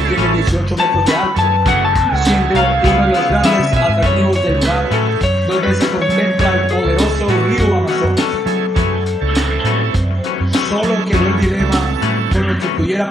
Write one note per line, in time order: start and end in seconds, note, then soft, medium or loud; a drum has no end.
0.00 0.49 A3 medium
0.00 0.49 C#4 medium
0.00 0.49 E4 medium
0.00 0.16 A4 loud
0.00 0.49 A4 loud
0.00 muted clean electric guitar stroke soft
0.16 0.42 A1 medium
0.16 0.34 F#2 loud
0.16 0.34 E3 medium
0.16 0.33 A3 loud
0.16 0.32 C#4 loud
0.16 closed hi-hat medium
0.33 muted clean electric guitar stroke soft
0.47 0.72 F#1 loud
0.47 kick medium
0.47 closed hi-hat medium
0.64 muted clean electric guitar stroke soft
0.77 0.93 F#2 medium
0.77 0.94 E3 medium
0.77 0.93 A3 medium
0.77 0.92 C#4 medium
0.77 1.07 A5 loud
0.77 closed hi-hat medium
0.94 1.05 F#1 medium
0.94 muted clean electric guitar stroke soft
1.06 1.26 F#2 medium
1.06 1.26 E3 medium
1.06 1.27 A3 medium
1.06 1.27 C#4 medium
1.06 1.37 B5 medium
1.06 snare loud
1.06 closed hi-hat medium
1.06 tambourine loud
1.23 muted fingered electric bass stroke soft
1.35 1.67 F#2 loud
1.35 1.56 A3 medium
1.35 1.56 C#4 medium
1.35 1.56 E4 medium
1.35 1.56 G#4 medium
1.35 1.66 A5 medium
1.35 muted clean electric guitar stroke soft
1.35 closed hi-hat medium
1.53 muted clean electric guitar stroke soft
1.65 2.04 F#1 loud
1.65 1.85 F#2 medium
1.65 1.86 E3 medium
1.65 1.94 A3 medium
1.65 1.86 A3 medium
1.65 1.94 C#4 medium
1.65 1.86 C#4 medium
1.65 1.94 E4 medium
1.65 1.94 G#4 medium
1.65 1.83 F#5 medium
1.65 kick loud
1.65 closed hi-hat medium
1.85 2.14 A5 loud
1.95 muted clean electric guitar stroke soft
1.95 kick medium
1.95 closed hi-hat medium
2.11 2.47 C#2 loud
2.11 2.84 A3 medium
2.11 2.82 C#4 medium
2.11 2.84 E4 medium
2.11 2.83 G#4 medium
2.11 2.55 F#5 medium
2.25 muted clean electric guitar stroke soft
2.25 snare loud
2.25 closed hi-hat medium
2.25 tambourine loud
2.41 muted clean electric guitar stroke soft
2.54 2.79 C2 medium
2.54 2.71 F#2 medium
2.54 2.71 E3 medium
2.54 2.70 A3 medium
2.54 2.70 C#4 medium
2.54 3.70 F5 loud
2.54 closed hi-hat medium
2.71 muted clean electric guitar stroke soft
2.83 3.09 C#2 loud
2.83 3.00 C#3 medium
2.83 3.01 F3 medium
2.83 3.56 B3 medium
2.83 3.01 B3 medium
2.83 3.56 C#4 medium
2.83 3.00 E4 medium
2.83 3.56 F4 medium
2.83 3.57 G#4 medium
2.83 kick medium
2.83 closed hi-hat medium
3.01 muted clean electric guitar stroke soft
3.13 3.30 C#3 medium
3.13 3.31 F3 medium
3.13 3.30 B3 medium
3.13 3.30 E4 medium
3.13 closed hi-hat medium
3.29 3.41 C#2 medium
3.29 muted clean electric guitar stroke soft
3.43 3.63 C#3 medium
3.43 3.58 E3 medium
3.43 3.63 F3 medium
3.43 3.64 B3 loud
3.43 3.64 E4 medium
3.43 3.72 E5 loud
3.43 3.99 G#5 medium
3.43 snare loud
3.43 closed hi-hat medium
3.43 tambourine loud
3.59 3.71 C#3 medium
3.72 3.88 B2 medium
3.72 3.92 B3 medium
3.72 3.92 E4 medium
3.72 3.93 F4 medium
3.72 3.93 G#4 loud
3.72 muted clean electric guitar stroke soft
3.72 kick medium
3.72 closed hi-hat medium
3.76 4.05 E5 loud
3.88 4.01 G#2 medium
3.88 muted clean electric guitar stroke medium
4.01 4.21 F#2 medium
4.01 4.40 F#2 loud
4.01 4.21 E3 medium
4.01 4.30 A3 medium
4.01 4.22 A3 medium
4.01 4.30 C#4 medium
4.01 4.22 C#4 medium
4.01 4.31 E4 medium
4.01 4.31 G#4 medium
4.01 kick loud
4.01 closed hi-hat medium
4.06 4.32 C#5 loud
4.32 muted clean electric guitar stroke soft
4.32 closed hi-hat medium
4.36 4.64 C#5 medium
4.47 4.83 C#2 medium
4.47 5.21 A3 medium
4.47 5.21 C#4 medium
4.47 5.21 E4 medium
4.47 5.21 G#4 medium
4.61 muted clean electric guitar stroke soft
4.61 snare loud
4.61 closed hi-hat medium
4.61 tambourine loud
4.65 4.94 B4 medium
4.78 muted clean electric guitar stroke soft
4.90 5.07 F#2 medium
4.90 5.15 A2 medium
4.90 5.07 E3 medium
4.90 5.06 A3 medium
4.90 5.05 C#4 medium
4.90 5.23 A4 medium
4.90 closed hi-hat medium
5.07 muted clean electric guitar stroke soft
5.21 5.45 F#2 medium
5.21 5.63 C#5 loud
5.21 kick medium
5.21 closed hi-hat medium
5.36 muted clean electric guitar stroke soft
5.49 5.66 F#2 medium
5.49 5.66 E3 medium
5.49 5.66 A3 medium
5.49 5.65 C#4 medium
5.49 closed hi-hat medium
5.63 5.78 F#2 medium
5.63 6.03 B4 medium
5.63 muted clean electric guitar stroke soft
5.79 5.99 F#2 medium
5.79 5.99 E3 medium
5.79 6.00 A3 medium
5.79 6.00 C#4 medium
5.79 snare loud
5.79 closed hi-hat medium
5.79 tambourine loud
5.96 muted fingered electric bass stroke soft
6.02 6.40 C#5 medium
6.08 6.40 F#3 medium
6.08 6.29 A3 medium
6.08 6.29 C#4 medium
6.08 6.30 E4 medium
6.08 6.30 G#4 medium
6.08 muted clean electric guitar stroke soft
6.08 closed hi-hat medium
6.24 muted clean electric guitar stroke soft
6.38 6.58 F#2 medium
6.38 6.77 F#2 loud
6.38 6.58 E3 medium
6.38 6.68 A3 medium
6.38 6.59 A3 medium
6.38 6.68 C#4 medium
6.38 6.59 C#4 medium
6.38 6.68 E4 medium
6.38 6.68 G#4 medium
6.38 6.71 C#5 medium
6.38 kick loud
6.38 closed hi-hat medium
6.69 7.14 A4 medium
6.69 muted clean electric guitar stroke soft
6.69 closed hi-hat medium
6.83 7.20 C#2 medium
6.83 7.58 A3 medium
6.83 7.58 C#4 medium
6.83 7.58 E4 medium
6.83 7.58 A4 medium
6.98 muted clean electric guitar stroke soft
6.98 snare loud
6.98 closed hi-hat medium
6.98 tambourine loud
7.14 7.31 G#4 medium
7.14 muted clean electric guitar stroke soft
7.28 7.44 F#2 medium
7.28 7.52 A2 medium
7.28 7.45 E3 medium
7.28 7.45 A3 medium
7.28 7.44 C#4 medium
7.28 7.59 F#4 medium
7.28 closed hi-hat medium
7.45 muted clean electric guitar stroke soft
7.58 7.82 F#2 medium
7.58 7.87 F#4 medium
7.58 kick medium
7.58 closed hi-hat medium
7.74 muted clean electric guitar stroke soft
7.87 8.04 F#2 medium
7.87 8.04 E3 medium
7.87 8.04 A3 medium
7.87 8.03 C#4 medium
7.87 8.18 F#4 medium
7.87 closed hi-hat medium
8.03 8.14 F#2 medium
8.03 muted clean electric guitar stroke soft
8.17 8.36 F#2 medium
8.17 8.36 E3 medium
8.17 8.37 A3 medium
8.17 8.37 C#4 medium
8.17 9.92 A4 medium
8.17 snare loud
8.17 closed hi-hat medium
8.17 tambourine loud
8.33 muted fingered electric bass stroke soft
8.45 8.78 F#3 medium
8.45 8.66 A3 medium
8.45 8.66 C#4 medium
8.45 8.66 E4 medium
8.45 8.67 G#4 medium
8.45 muted clean electric guitar stroke soft
8.45 closed hi-hat medium
8.63 muted clean electric guitar stroke soft
8.75 8.95 F#2 medium
8.75 9.14 F#2 loud
8.75 8.95 E3 medium
8.75 9.04 A3 medium
8.75 8.96 A3 medium
8.75 9.04 C#4 medium
8.75 8.96 C#4 medium
8.75 9.04 E4 medium
8.75 9.04 G#4 medium
8.75 kick loud
8.75 closed hi-hat medium
9.05 muted clean electric guitar stroke soft
9.05 closed hi-hat medium
9.21 9.57 C#2 medium
9.21 9.95 A3 medium
9.21 9.95 C#4 medium
9.21 9.95 E4 medium
9.21 9.95 A4 medium
9.35 muted clean electric guitar stroke soft
9.35 snare loud
9.35 closed hi-hat medium
9.35 tambourine loud
9.52 muted clean electric guitar stroke soft
9.64 9.81 F#2 medium
9.64 9.89 A2 medium
9.64 9.82 E3 medium
9.64 9.82 A3 medium
9.64 9.81 C#4 medium
9.64 closed hi-hat medium
9.82 muted clean electric guitar stroke soft
9.94 10.19 F#2 medium
9.94 kick medium
9.94 closed hi-hat medium
10.11 muted clean electric guitar stroke soft
10.24 10.40 F#2 medium
10.24 10.41 E3 medium
10.24 10.40 A3 medium
10.24 10.39 C#4 medium
10.24 closed hi-hat medium
10.40 10.51 F#2 medium
10.40 muted clean electric guitar stroke soft
10.53 10.72 F#2 medium
10.53 10.73 E3 medium
10.53 10.73 A3 loud
10.53 10.74 C#4 medium
10.53 snare loud
10.53 closed hi-hat medium
10.53 tambourine loud
10.70 muted fingered electric bass stroke soft
10.83 11.14 F#3 medium
10.83 11.03 A3 medium
10.83 11.03 C#4 medium
10.83 11.04 E4 medium
10.83 11.04 G#4 medium
10.83 muted clean electric guitar stroke soft
10.83 closed hi-hat medium
11.00 muted clean electric guitar stroke soft
11.13 11.32 F#2 medium
11.13 11.51 F#2 loud
11.13 11.32 E3 medium
11.13 11.41 A3 medium
11.13 11.33 A3 medium
11.13 11.41 C#4 medium
11.13 11.33 C#4 loud
11.13 11.41 E4 medium
11.13 11.42 G#4 loud
11.13 kick loud
11.13 closed hi-hat medium
11.42 muted clean electric guitar stroke soft
11.42 kick medium
11.42 closed hi-hat medium
11.59 11.94 C#2 medium
11.59 12.32 A3 medium
11.59 12.33 C#4 medium
11.59 12.33 E4 medium
11.59 12.33 A4 medium
11.71 muted clean electric guitar stroke soft
11.71 snare loud
11.71 closed hi-hat medium
11.71 tambourine loud
11.88 muted clean electric guitar stroke soft
12.01 12.18 F#2 medium
12.01 12.26 A2 medium
12.01 12.18 E3 medium
12.01 12.17 A3 medium
12.01 12.16 C#4 loud
12.01 closed hi-hat medium
12.17 muted clean electric guitar stroke soft
12.31 12.56 F#2 medium
12.31 kick medium
12.31 closed hi-hat medium
12.47 muted clean electric guitar stroke soft
12.60 12.77 F#2 medium
12.60 12.77 E3 medium
12.60 12.77 A3 medium
12.60 12.76 C#4 medium
12.60 closed hi-hat medium
12.77 12.86 F#2 medium
12.77 muted clean electric guitar stroke soft